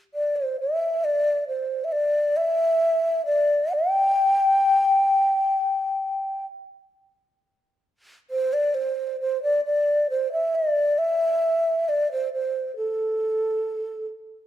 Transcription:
xiao
0.14 D5
0.36 C5
0.60 E5
1.04 D5
1.48 C5
1.84 E5
1.92 D5
2.37 E5
3.26 D5
3.73 G5
8.31 C5
8.53 D5
8.74 C5
9.20 C5
9.43 D5
9.65 D5
10.10 C5
10.32 E5
10.55 D5
10.98 E5
11.89 D5
12.12 C5
12.33 C5
12.77 A4

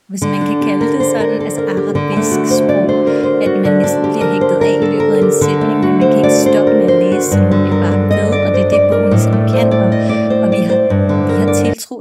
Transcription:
nylon-string guitar
0.22 D3
0.41 D4
0.61 G4
0.81 A#4
1.00 C5
1.20 A#4
1.40 A4
1.58 A#4
1.77 G4
1.95 D3
2.16 A3
2.31 F#4
2.51 C5
2.69 D5
2.89 C5
3.07 A#4
3.23 C5
3.46 F#4
3.65 D3
3.84 D4
4.04 G4
4.21 A#4
4.41 C5
4.61 A#4
4.82 A4
5.00 A#4
5.21 G4
5.41 D3
5.61 A3
5.82 F#4
6.01 C5
6.23 D5
6.46 C5
6.67 A#4
6.88 C5
7.12 F#4
7.31 G2
7.51 D3
7.71 A#4
7.91 D5
8.11 D#5
8.32 D5
8.54 C5
8.73 D5
8.92 A#4
9.11 A2
9.33 A3
9.53 C5
9.71 D5
9.92 D#5
10.09 D5
10.30 C5
10.52 D5
10.70 C5
10.90 G2
11.09 D3
11.29 A#4
11.48 D5
11.65 D#5

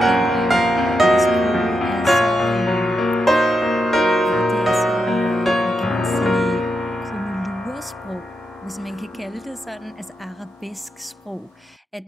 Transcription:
grand piano
Already playing: A#1 F2 F3 A#3 A#4 C5 F5 G#5
0.01 C#4 A#4 F#5
0.29 A#3
0.50 F3 A#4 F5
0.77 F2
1.00 F3 F#4 D#5
1.27 A#3
1.54 F3
1.81 F2
2.05 A#1 F4 C#5
2.39 A#2
2.67 F#3
2.98 A#3
3.27 D#4 C5
3.62 A#3
3.93 F#3 D#4 A#4
4.32 A#2
4.66 F#3 F#4 D#5
5.07 A#3
5.46 F#3 F4 C#5
5.83 A#1
5.90 F2 A#2
5.98 F3
6.06 A#3
6.14 C#4
6.22 F4 A#4

